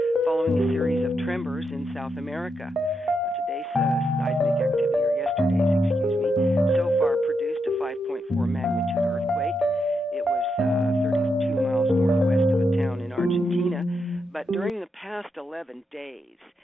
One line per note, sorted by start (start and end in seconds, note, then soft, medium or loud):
0.00 0.14 A#4 medium
0.16 0.60 B4 loud
0.46 2.72 G2 medium
0.46 2.72 F3 soft
0.46 2.72 B3 medium
0.59 0.79 G4 medium
0.81 1.11 B4 medium
2.76 2.91 D#5 loud
3.08 3.76 F5 loud
3.75 4.69 C3 soft
3.75 4.69 D#3 soft
3.75 4.69 A#3 medium
3.75 4.29 G5 medium
4.27 4.40 D#5 medium
4.40 4.61 D5 loud
4.60 4.73 C5 medium
4.73 4.94 A#4 medium
4.94 5.27 D5 medium
5.26 5.38 F5 medium
5.38 5.84 G#2 medium
5.38 5.84 F#3 medium
5.38 5.85 C4 medium
5.38 5.47 D#5 loud
5.59 5.92 D5 medium
5.90 6.03 C5 medium
6.04 6.24 G#4 medium
6.24 6.57 C5 medium
6.36 6.65 G#2 soft
6.36 6.65 F#3 soft
6.36 6.66 C4 soft
6.57 6.69 D5 medium
6.69 7.02 C5 medium
7.02 7.68 A#4 medium
7.67 8.28 G4 medium
8.30 9.24 G2 medium
8.30 9.25 F3 medium
8.30 9.25 A#3 medium
8.64 8.97 F5 medium
8.97 9.27 D5 medium
9.29 9.63 F5 loud
9.61 10.23 D5 loud
10.27 10.60 F5 loud
10.58 11.85 A2 medium
10.58 11.85 G3 medium
10.58 11.86 C4 medium
10.58 11.13 D#5 loud
11.13 11.59 D5 medium
11.57 11.87 C5 medium
11.89 12.83 G#2 medium
11.89 12.83 F#3 soft
11.89 12.84 C4 medium
11.89 12.10 A#4 medium
12.09 12.21 D5 loud
12.21 12.55 C5 loud
12.54 12.85 A#4 medium
13.18 14.14 F3 medium
13.18 13.66 G3 medium
13.18 13.66 A#3 soft
13.18 13.20 F4 loud
13.18 13.66 F4 medium
14.49 14.70 G3 medium
14.49 14.70 G4 medium